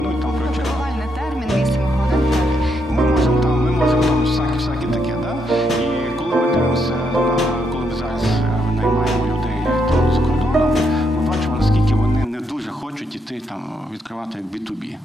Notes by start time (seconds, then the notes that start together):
Already playing: C#2 D#3 G#3 A#3 C4 C#4 D#4 A#4 F#5 C#6
0.64 snare, hi-hat pedal
1.46 C2 D#3 G3 C5 A#5 D6, brush sweep, snare
1.50 A#3 D5
2.12 A#3 D#4 G4 A#4
2.32 snare, hi-hat pedal
2.60 D2
2.90 C2
2.97 C4 D#4 G4 C5
3.16 B1 F#3 A3 C#4 D#4 B4 A5 C#6 D#6, brush sweep, snare
3.26 B3 D#4 F#4 B4
3.80 D#4 A4 B4 D#5
4.01 snare, hi-hat pedal
4.81 F3
4.86 A#1 C4 C5 A5 D6, brush sweep
4.91 D4
5.49 A#3 D4 F4 A#4
5.70 snare, hi-hat pedal
6.28 F4 A4 C5, muted upright bass stroke
6.33 C4
6.53 F1 A#3 D4 E5, brush sweep
6.58 A#3 D4 F4 A#4
7.14 C4 F4 A4 C5
7.38 snare, hi-hat pedal
8.17 G3 A3
8.21 A1 C#3 F#5 A5 B5, brush sweep, snare
8.29 F#5
8.83 B3 F#4 G4 B4
9.06 snare, hi-hat pedal
9.66 C4 C5
9.88 E1 C#4 D#4 A4, brush sweep, snare
9.95 B3 F#4 G4 B4
10.54 D#4 D#5
10.74 D#2, snare, hi-hat pedal
11.32 snare
11.56 G#1 A#3 G5 C6
11.60 C4 D#4 G5, brush sweep